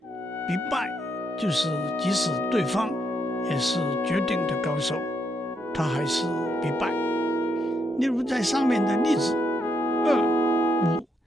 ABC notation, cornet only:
X:1
M:12/8
L:1/8
Q:3/8=44
K:B
V:1 name="Cornet"
f2 d4 c6 | B2 A3 z G2 B G3 |]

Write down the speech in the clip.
必败就是即使对方。也是绝顶的高手，他还是必败。例如在上面的例子，二五